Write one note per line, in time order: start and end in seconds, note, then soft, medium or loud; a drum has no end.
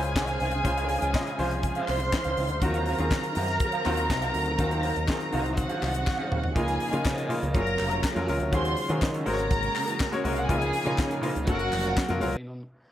0.00 0.16 C#2 medium
0.00 0.63 C#3 medium
0.00 2.57 G#3 medium
0.00 0.64 C#4 medium
0.00 2.58 C#4 medium
0.00 2.64 E4 medium
0.00 0.64 F4 medium
0.00 1.83 G#4 medium
0.00 0.65 C5 loud
0.00 2.58 C5 medium
0.00 4.55 F5 medium
0.00 1.83 G#5 loud
0.00 muted clean electric guitar stroke soft
0.00 closed hi-hat soft
0.15 0.37 C2 medium
0.15 muted clean electric guitar stroke soft
0.15 kick loud
0.15 snare loud
0.15 clap loud
0.15 clap medium
0.27 0.38 G#4 medium
0.27 0.40 C5 medium
0.27 0.41 F5 medium
0.27 closed hi-hat soft
0.40 0.61 C2 medium
0.40 0.56 G#4 medium
0.40 0.53 C5 medium
0.40 0.51 F5 medium
0.40 open hi-hat medium
0.51 muted clean electric guitar stroke medium
0.51 closed hi-hat soft
0.63 0.96 C#2 loud
0.63 0.98 C#3 medium
0.63 0.98 C#4 medium
0.63 0.98 F4 medium
0.63 0.98 C5 medium
0.63 muted clean electric guitar stroke soft
0.63 kick medium
0.63 closed hi-hat medium
0.77 0.88 G#4 medium
0.77 0.90 C5 medium
0.77 0.90 F5 medium
0.77 closed hi-hat soft
0.89 1.05 G#4 medium
0.89 1.02 C5 medium
0.89 1.01 F5 medium
0.89 open hi-hat medium
1.02 1.12 C#2 medium
1.02 muted clean electric guitar stroke soft
1.02 closed hi-hat soft
1.13 1.30 C#3 medium
1.13 1.31 C#4 medium
1.13 1.31 F4 medium
1.13 1.31 D#5 medium
1.13 kick loud
1.13 snare loud
1.13 clap medium
1.26 muted clean electric guitar stroke soft
1.26 closed hi-hat soft
1.38 1.70 C2 medium
1.38 2.05 F3 medium
1.38 2.05 C#4 medium
1.38 2.06 F4 medium
1.38 1.58 G#4 medium
1.38 1.52 C5 medium
1.38 2.06 C5 medium
1.38 1.50 F5 loud
1.38 open hi-hat medium
1.51 muted clean electric guitar stroke soft
1.51 closed hi-hat soft
1.63 muted clean electric guitar stroke soft
1.63 kick medium
1.63 closed hi-hat medium
1.75 1.87 G#4 medium
1.75 1.88 C5 medium
1.75 1.89 F5 medium
1.75 closed hi-hat soft
1.88 2.09 C2 medium
1.88 2.04 G#4 medium
1.88 2.60 C5 medium
1.88 2.01 C5 medium
1.88 2.00 F5 medium
1.88 2.60 C6 medium
1.88 clap medium
1.88 open hi-hat medium
2.00 muted clean electric guitar stroke medium
2.00 closed hi-hat soft
2.12 muted clean electric guitar stroke soft
2.12 kick loud
2.12 snare loud
2.12 clap loud
2.12 clap medium
2.24 2.36 C#2 medium
2.24 2.36 G#4 medium
2.24 2.37 C5 medium
2.24 2.38 F5 medium
2.24 closed hi-hat soft
2.37 2.51 C#2 medium
2.37 2.53 G#4 medium
2.37 2.50 C5 medium
2.37 2.49 F5 medium
2.37 open hi-hat medium
2.49 2.60 D2 medium
2.49 muted clean electric guitar stroke medium
2.49 closed hi-hat soft
2.62 2.93 D#2 medium
2.62 2.87 D#3 medium
2.62 6.52 D#3 medium
2.62 6.52 F#3 medium
2.62 2.87 C4 medium
2.62 6.52 C4 medium
2.62 2.87 F4 medium
2.62 2.87 F#4 medium
2.62 5.53 A#4 medium
2.62 5.53 A#5 medium
2.62 muted clean electric guitar stroke soft
2.62 kick loud
2.62 closed hi-hat medium
2.74 2.86 F#4 medium
2.74 2.87 C5 medium
2.74 2.87 F5 medium
2.74 closed hi-hat soft
2.86 3.02 F#4 medium
2.86 3.00 C5 medium
2.86 2.99 F5 medium
2.86 open hi-hat medium
2.98 3.10 D#2 medium
2.98 3.57 D#3 medium
2.98 3.57 C4 medium
2.98 3.58 F4 medium
2.98 3.58 G#4 medium
2.98 closed hi-hat soft
3.11 muted clean electric guitar stroke soft
3.11 kick loud
3.11 snare loud
3.11 clap medium
3.23 muted clean electric guitar stroke medium
3.23 closed hi-hat soft
3.35 3.57 F#2 medium
3.35 3.56 F#4 loud
3.35 3.48 C5 medium
3.35 3.47 F5 loud
3.35 open hi-hat medium
3.48 muted clean electric guitar stroke soft
3.48 closed hi-hat soft
3.60 muted clean electric guitar stroke soft
3.60 kick loud
3.60 closed hi-hat medium
3.72 3.85 F#4 medium
3.72 3.86 C5 medium
3.72 3.87 F5 medium
3.72 closed hi-hat soft
3.85 4.06 D#2 loud
3.85 4.35 D#3 medium
3.85 4.35 C4 medium
3.85 4.36 F4 medium
3.85 4.01 F#4 medium
3.85 4.36 F#4 loud
3.85 3.98 C5 medium
3.85 3.97 F5 medium
3.85 clap medium
3.85 open hi-hat medium
3.97 muted clean electric guitar stroke soft
3.97 closed hi-hat soft
4.09 4.31 C2 medium
4.09 muted clean electric guitar stroke soft
4.09 kick loud
4.09 snare loud
4.09 clap loud
4.09 clap medium
4.21 4.33 F#4 medium
4.21 4.34 C5 medium
4.21 4.35 F5 medium
4.21 closed hi-hat soft
4.34 4.55 D2 medium
4.34 muted clean electric guitar stroke soft
4.34 open hi-hat medium
4.46 muted clean electric guitar stroke soft
4.46 closed hi-hat soft
4.58 4.90 D#2 loud
4.58 4.92 D#3 medium
4.58 4.92 C4 medium
4.58 6.54 D#4 medium
4.58 4.92 F4 medium
4.58 4.93 F#4 medium
4.58 muted clean electric guitar stroke soft
4.58 kick loud
4.58 closed hi-hat medium
4.70 4.82 F#4 medium
4.70 4.83 C5 medium
4.70 4.83 F5 medium
4.70 closed hi-hat soft
4.83 4.99 F#4 medium
4.83 4.95 C5 medium
4.83 4.94 F5 medium
4.83 open hi-hat medium
4.95 5.07 D#2 medium
4.95 muted clean electric guitar stroke soft
4.95 closed hi-hat soft
5.07 5.24 D#3 medium
5.07 5.25 C4 medium
5.07 5.25 F4 medium
5.07 5.25 G#4 medium
5.07 muted clean electric guitar stroke soft
5.07 kick loud
5.07 snare loud
5.07 clap medium
5.10 clap medium
5.20 muted clean electric guitar stroke soft
5.20 closed hi-hat soft
5.31 5.64 C2 medium
5.31 5.99 D#3 medium
5.31 6.00 C4 medium
5.31 6.00 D#4 medium
5.31 5.52 F#4 medium
5.31 6.00 F#4 medium
5.31 5.44 C5 medium
5.31 5.43 F5 loud
5.31 open hi-hat medium
5.44 muted clean electric guitar stroke soft
5.44 closed hi-hat soft
5.56 6.54 F#4 medium
5.56 6.54 F#5 medium
5.56 muted clean electric guitar stroke soft
5.56 kick loud
5.56 closed hi-hat medium
5.68 5.79 F#4 medium
5.68 5.81 C5 medium
5.68 5.81 F5 medium
5.68 closed hi-hat soft
5.81 6.03 C2 medium
5.81 5.97 F#4 medium
5.81 5.93 C5 medium
5.81 5.91 F5 medium
5.81 clap medium
5.81 open hi-hat medium
5.93 muted clean electric guitar stroke soft
5.93 closed hi-hat soft
6.05 muted clean electric guitar stroke soft
6.05 kick loud
6.05 snare medium
6.05 clap medium
6.17 6.29 F#4 medium
6.17 6.30 C5 medium
6.17 6.31 F5 medium
6.30 6.53 D#2 medium
6.30 6.46 F#4 medium
6.30 6.42 C5 medium
6.30 6.41 F5 medium
6.30 mid tom medium
6.42 muted clean electric guitar stroke soft
6.42 floor tom medium
6.54 6.77 C#2 loud
6.54 6.81 C#3 medium
6.54 11.44 C#3 medium
6.54 7.53 F3 medium
6.54 6.81 A#3 medium
6.54 7.53 A#3 medium
6.54 7.53 D#4 medium
6.54 6.81 D#4 medium
6.54 6.75 F4 medium
6.54 6.81 F4 medium
6.54 7.28 G#4 medium
6.54 6.66 A#4 medium
6.54 6.65 D#5 medium
6.54 7.28 G#5 medium
6.54 kick loud
6.54 closed hi-hat medium
6.66 muted clean electric guitar stroke soft
6.66 closed hi-hat soft
6.79 muted clean electric guitar stroke soft
6.79 open hi-hat medium
6.91 7.17 C#3 medium
6.91 7.04 C#3 loud
6.91 7.18 A#3 medium
6.91 7.18 D#4 medium
6.91 7.03 F4 soft
6.91 7.18 F4 medium
6.91 7.03 A#4 medium
6.91 7.04 D#5 medium
6.91 closed hi-hat soft
7.05 7.26 C#3 loud
7.05 kick loud
7.05 snare loud
7.05 clap loud
7.07 clap medium
7.16 7.27 F4 medium
7.16 7.28 A#4 medium
7.16 7.30 D#5 medium
7.16 closed hi-hat soft
7.28 7.54 C#3 medium
7.28 7.54 A#3 medium
7.28 7.54 D#4 medium
7.28 7.45 F4 medium
7.28 7.54 F4 medium
7.28 7.41 A#4 medium
7.28 7.40 F5 medium
7.28 open hi-hat medium
7.41 7.53 C#2 medium
7.41 muted clean electric guitar stroke medium
7.41 closed hi-hat soft
7.53 7.75 F#1 medium
7.53 8.04 F#3 medium
7.53 9.25 F#3 medium
7.53 8.52 A#3 medium
7.53 8.04 C#4 medium
7.53 7.73 F4 medium
7.53 9.25 F4 medium
7.53 8.04 F4 medium
7.53 7.61 G#4 medium
7.53 7.66 A#4 medium
7.53 8.26 A#4 medium
7.53 7.65 C#5 medium
7.53 8.27 A#5 loud
7.53 kick loud
7.53 closed hi-hat medium
7.62 8.07 A#4 loud
7.66 muted clean electric guitar stroke medium
7.66 closed hi-hat soft
7.79 8.00 F1 medium
7.79 muted clean electric guitar stroke soft
7.79 clap medium
7.79 open hi-hat medium
7.90 8.01 F4 medium
7.90 8.02 A#4 medium
7.90 8.03 C#5 medium
7.90 closed hi-hat medium
8.03 muted clean electric guitar stroke soft
8.03 kick loud
8.03 snare loud
8.03 clap loud
8.05 clap loud
8.15 8.27 F2 medium
8.15 8.24 F#3 medium
8.15 8.24 C#4 medium
8.15 8.24 F4 medium
8.15 8.25 A#4 loud
8.15 muted clean electric guitar stroke soft
8.15 closed hi-hat soft
8.27 8.39 C#2 medium
8.27 8.45 F#3 medium
8.27 8.45 C#4 medium
8.27 8.40 F4 medium
8.27 8.45 F4 medium
8.27 8.39 A#4 medium
8.27 8.45 A#4 loud
8.27 8.38 C#5 medium
8.27 open hi-hat medium
8.39 8.51 D2 medium
8.39 8.51 F4 medium
8.39 8.52 A#4 medium
8.39 8.52 C#5 medium
8.39 closed hi-hat soft
8.51 8.74 D#2 loud
8.51 8.77 D#3 medium
8.51 10.48 G#3 medium
8.51 8.78 C#4 medium
8.51 8.78 F4 medium
8.51 8.72 F#4 medium
8.51 8.78 F#4 medium
8.51 8.64 G#4 medium
8.51 8.78 G#4 loud
8.51 9.01 C5 medium
8.51 8.63 C#5 loud
8.51 9.01 C6 medium
8.51 kick loud
8.51 closed hi-hat medium
8.64 muted clean electric guitar stroke soft
8.64 closed hi-hat soft
8.76 muted clean electric guitar stroke soft
8.76 open hi-hat medium
8.88 9.14 D#3 medium
8.88 9.00 D#3 medium
8.88 9.14 C#4 medium
8.88 9.14 F4 medium
8.88 9.15 F#4 medium
8.88 9.00 F#4 medium
8.88 9.00 G#4 medium
8.88 9.15 G#4 medium
8.88 9.01 C#5 medium
8.88 closed hi-hat soft
9.01 9.23 D#3 loud
9.01 muted clean electric guitar stroke soft
9.01 kick loud
9.01 snare loud
9.01 clap medium
9.03 clap loud
9.13 9.25 F#4 medium
9.13 9.26 G#4 medium
9.13 9.27 C#5 loud
9.13 closed hi-hat soft
9.26 9.68 G#1 loud
9.26 9.95 G#3 medium
9.26 12.37 A#3 medium
9.26 9.42 C#4 medium
9.26 9.95 F#4 medium
9.26 9.39 F#4 medium
9.26 10.48 F#4 medium
9.26 10.10 A#4 medium
9.26 9.95 A#4 medium
9.26 9.38 C5 medium
9.26 9.33 C5 medium
9.26 10.10 A#5 loud
9.26 open hi-hat medium
9.33 9.99 C#5 loud
9.39 muted clean electric guitar stroke soft
9.39 closed hi-hat soft
9.51 muted clean electric guitar stroke soft
9.51 kick loud
9.51 closed hi-hat medium
9.63 muted clean electric guitar stroke soft
9.63 closed hi-hat soft
9.75 clap medium
9.75 open hi-hat medium
9.87 muted clean electric guitar stroke soft
9.87 closed hi-hat medium
10.00 muted clean electric guitar stroke soft
10.00 kick loud
10.00 snare loud
10.00 clap loud
10.01 clap loud
10.11 10.20 G#3 medium
10.11 10.21 F#4 medium
10.11 10.21 A#4 medium
10.11 10.21 C#5 loud
10.11 muted clean electric guitar stroke soft
10.11 closed hi-hat soft
10.15 10.24 C#4 medium
10.15 10.25 C#5 medium
10.24 10.46 C2 medium
10.24 10.41 G#3 medium
10.24 10.37 C#4 medium
10.24 10.33 D#4 medium
10.24 10.41 F#4 medium
10.24 10.36 F#4 medium
10.24 10.42 A#4 medium
10.24 10.36 A#4 medium
10.24 10.42 C#5 loud
10.24 10.33 D#5 medium
10.24 open hi-hat medium
10.32 10.41 F4 medium
10.32 10.41 F5 medium
10.36 10.48 C#4 medium
10.36 10.49 F#4 medium
10.36 10.49 A#4 medium
10.36 closed hi-hat soft
10.40 10.49 F#4 medium
10.40 10.49 F#5 loud
10.48 10.70 C#2 loud
10.48 10.74 C#3 medium
10.48 11.47 F3 medium
10.48 10.74 A#3 medium
10.48 10.69 D#4 medium
10.48 10.74 D#4 medium
10.48 11.48 D#4 medium
10.48 10.61 F4 medium
10.48 10.75 F4 medium
10.48 11.21 G#4 loud
10.48 10.60 A#4 loud
10.48 11.21 G#5 loud
10.48 kick loud
10.48 closed hi-hat medium
10.61 muted clean electric guitar stroke soft
10.61 closed hi-hat soft
10.73 muted clean electric guitar stroke soft
10.73 open hi-hat medium
10.85 11.11 C#3 medium
10.85 10.97 C#3 loud
10.85 11.11 A#3 medium
10.85 11.11 D#4 medium
10.85 10.97 D#4 medium
10.85 11.11 F4 medium
10.85 10.97 F4 medium
10.85 10.98 A#4 medium
10.85 closed hi-hat soft
10.98 11.19 C#3 loud
10.98 muted clean electric guitar stroke soft
10.98 kick loud
10.98 snare loud
10.98 clap medium
11.00 clap medium
11.10 11.21 D#4 medium
11.10 11.22 F4 medium
11.10 11.23 A#4 medium
11.10 closed hi-hat soft
11.21 11.47 C#3 medium
11.21 11.47 A#3 medium
11.21 11.38 D#4 medium
11.21 11.48 D#4 medium
11.21 11.35 F4 medium
11.21 11.48 F4 loud
11.21 11.34 C5 medium
11.21 open hi-hat medium
11.35 11.46 C#2 medium
11.35 muted clean electric guitar stroke medium
11.35 closed hi-hat soft
11.47 11.69 F#1 loud
11.47 12.37 C#3 medium
11.47 11.97 F#3 loud
11.47 12.37 F#3 medium
11.47 11.67 C#4 medium
11.47 11.97 C#4 medium
11.47 11.59 F4 medium
11.47 12.37 F#4 medium
11.47 12.20 F#4 loud
11.47 11.97 F#4 medium
11.47 11.54 A4 medium
11.47 11.58 A#4 medium
11.47 12.20 F#5 loud
11.47 kick loud
11.47 closed hi-hat medium
11.55 12.00 A#4 loud
11.59 muted clean electric guitar stroke soft
11.59 closed hi-hat soft
11.72 11.93 F1 medium
11.72 muted clean electric guitar stroke soft
11.72 clap medium
11.72 open hi-hat medium
11.83 11.95 C#4 medium
11.83 11.96 F4 medium
11.83 11.97 A#4 medium
11.83 closed hi-hat soft
11.97 kick loud
11.97 snare loud
11.97 clap loud
11.97 clap medium
12.08 12.20 F2 medium
12.08 12.17 F#3 medium
12.08 12.18 C#4 medium
12.08 12.18 F4 medium
12.08 12.18 A#4 loud
12.08 muted clean electric guitar stroke soft
12.08 closed hi-hat soft
12.20 12.32 C#2 medium
12.20 12.37 F#3 loud
12.20 12.35 C#4 medium
12.20 12.37 C#4 medium
12.20 12.37 F4 medium
12.20 12.33 F4 medium
12.20 12.37 A#4 loud
12.20 12.33 A#4 medium
12.20 open hi-hat medium
12.33 12.37 A#4 medium
12.33 closed hi-hat soft